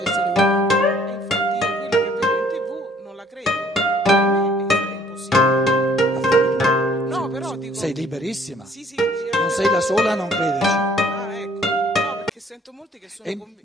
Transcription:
Already playing: A#4 C5 D#5
0.06 F5
0.36 G3 G5
0.70 D#5
1.31 F5
1.61 D#5
1.92 A#4
2.22 C5
3.46 D#5
3.76 F5
4.05 G3 G5
4.70 D#5
5.32 C3 C5
5.66 C5
5.98 A#4
6.24 C5
6.32 A#4
6.60 C3
6.64 C5
8.98 A#4
9.33 C5
9.65 C5
9.97 D#5
10.31 F5
10.61 G3 G5
10.98 D#5
11.63 F5
11.95 D#5

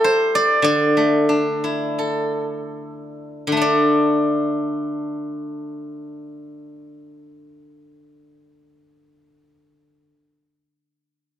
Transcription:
Already playing: G3 E4 G4 A4
0.04 C5
0.35 D5
0.62 D3 D5
0.97 A3
1.29 D4
1.64 E4
1.99 A4
3.47 D3
3.52 A3
3.57 D4
3.61 D5

